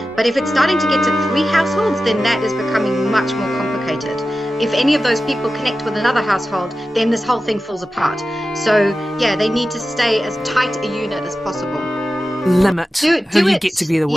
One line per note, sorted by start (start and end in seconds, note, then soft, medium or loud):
0.00 0.17 F#4 medium
0.00 0.16 C5 medium
0.15 0.37 A4 medium
0.15 0.39 D5 medium
0.38 2.18 G2 medium
0.38 0.63 D4 medium
0.38 1.30 D#4 loud
0.38 0.65 A#4 medium
0.61 0.86 G4 medium
0.61 0.87 D5 medium
0.84 1.09 D4 medium
0.84 1.09 A#4 medium
1.08 1.28 G4 medium
1.08 1.29 D5 medium
1.29 1.53 D4 medium
1.29 2.18 D4 loud
1.29 1.52 A#4 medium
1.51 1.75 G4 medium
1.51 1.75 D5 medium
1.73 1.96 D4 medium
1.73 1.97 A#4 medium
1.94 2.16 G4 medium
1.94 2.17 D5 medium
2.17 4.01 C3 medium
2.17 2.62 C4 loud
2.17 2.39 D#4 medium
2.17 2.41 D#5 medium
2.38 2.60 G4 medium
2.38 2.63 C5 medium
2.59 2.85 D4 loud
2.59 2.83 D#4 medium
2.59 2.85 D#5 medium
2.81 3.04 C4 medium
2.81 3.04 G4 medium
2.81 3.06 C5 medium
3.05 4.00 A#3 loud
3.05 3.29 D#4 medium
3.05 3.30 D#5 medium
3.28 3.54 G4 medium
3.28 3.55 C5 medium
3.52 3.79 D#4 medium
3.52 3.78 D#5 medium
3.77 4.00 G4 medium
3.77 4.01 C5 medium
4.00 7.56 D3 medium
4.00 7.41 A3 medium
4.00 4.27 A4 medium
4.00 4.28 D5 medium
4.26 4.51 F#4 medium
4.26 4.52 F#5 medium
4.50 4.77 A4 medium
4.50 4.77 D5 medium
4.75 5.00 F#4 soft
4.75 4.99 F#5 soft
5.00 5.26 A4 medium
5.00 5.26 D5 medium
5.24 5.50 F#4 medium
5.24 5.50 F#5 soft
5.48 5.75 A4 soft
5.48 5.75 D5 soft
5.73 5.96 F#4 soft
5.73 5.97 F#5 soft
5.97 6.22 A4 soft
5.97 6.24 D5 soft
6.20 6.48 F#4 soft
6.20 6.47 F#5 soft
6.45 6.73 A4 medium
6.45 6.72 D5 soft
6.70 6.95 F#4 soft
6.70 6.93 F#5 soft
6.94 7.24 A4 medium
6.94 7.21 D5 soft
7.20 7.50 F#4 soft
7.20 7.47 F#5 soft
7.46 7.74 A4 medium
7.46 7.71 D5 soft
7.70 7.95 F#4 soft
7.70 7.94 F#5 soft
7.94 9.75 D#3 medium
7.94 8.91 F4 loud
7.94 8.22 G4 medium
7.94 8.20 G5 medium
8.18 8.45 A#4 medium
8.18 8.45 A#5 soft
8.43 8.69 G4 soft
8.43 8.68 G5 medium
8.67 8.89 A#4 soft
8.67 8.90 A#5 soft
8.90 9.82 D#4 medium
8.90 9.15 G4 medium
8.90 9.15 G5 medium
9.14 9.38 A#4 medium
9.14 9.36 A#5 soft
9.35 9.59 G4 medium
9.35 9.59 G5 medium
9.58 9.80 A#4 medium
9.58 9.78 A#5 soft
9.78 11.50 D3 medium
9.78 11.12 C4 medium
9.78 10.04 D5 soft
9.78 10.02 F5 medium
10.00 10.26 A#4 medium
10.00 10.23 D5 soft
10.22 10.47 D5 medium
10.22 10.46 F5 soft
10.45 10.65 A#4 soft
10.45 10.65 D5 soft
10.65 10.90 D5 medium
10.65 10.89 F5 medium
10.88 11.11 A#4 medium
10.88 11.12 D5 medium
11.09 11.53 D4 medium
11.09 11.33 D5 medium
11.09 11.33 F5 medium
11.32 11.53 A#4 medium
11.32 11.53 D5 soft
11.53 12.72 C3 medium
11.53 12.43 D#4 loud
11.53 11.77 C5 medium
11.53 11.76 A5 medium
11.75 11.99 A4 medium
11.75 11.98 C6 medium
11.97 12.21 C5 medium
11.97 12.21 A5 medium
12.20 12.41 A4 medium
12.20 12.41 C6 medium
12.41 12.72 D4 medium
12.41 12.66 C5 medium
12.41 12.67 A5 medium
12.64 12.72 A4 medium
12.64 12.72 C6 medium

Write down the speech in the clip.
But if it's starting to get to three households, then that is becoming much more complicated. If any of those people connect with another household, then this whole thing falls apart. So, yeah, they need to stay as tight a unit as possible limit do, do who it, you get to be the with.